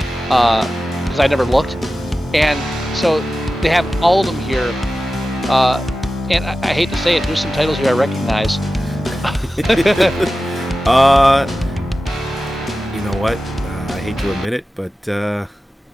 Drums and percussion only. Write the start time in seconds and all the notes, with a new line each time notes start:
0.00 kick, open hi-hat
0.31 open hi-hat
0.61 snare, open hi-hat
0.92 open hi-hat
1.07 kick
1.22 kick, open hi-hat
1.38 snare
1.52 kick, open hi-hat
1.82 snare, open hi-hat
2.12 kick, open hi-hat
2.42 kick, crash
2.72 open hi-hat
3.02 snare, open hi-hat
3.33 open hi-hat
3.48 kick
3.63 kick, open hi-hat
3.93 kick, open hi-hat
4.23 snare, open hi-hat
4.53 kick, open hi-hat
4.83 kick, open hi-hat
5.13 open hi-hat
5.43 snare, open hi-hat
5.73 open hi-hat
5.88 kick
6.03 kick, open hi-hat
6.33 kick, open hi-hat
6.63 snare, open hi-hat
6.94 kick, open hi-hat
7.24 kick, open hi-hat
7.54 open hi-hat
7.84 snare, open hi-hat
8.14 open hi-hat
8.30 kick
8.45 kick, open hi-hat
8.61 snare
8.75 kick, open hi-hat
9.05 snare, open hi-hat
9.35 kick, open hi-hat
9.65 kick, open hi-hat
9.95 open hi-hat
10.26 snare, open hi-hat
10.56 open hi-hat
10.71 kick
10.85 kick, open hi-hat
11.16 kick, open hi-hat
11.47 snare
11.61 kick
11.76 mid tom
11.92 kick
12.06 kick, open hi-hat
12.37 open hi-hat
12.67 snare, open hi-hat
12.98 open hi-hat
13.13 kick
13.28 kick, open hi-hat
13.44 snare
13.58 kick, open hi-hat
13.88 snare, open hi-hat
14.19 kick, open hi-hat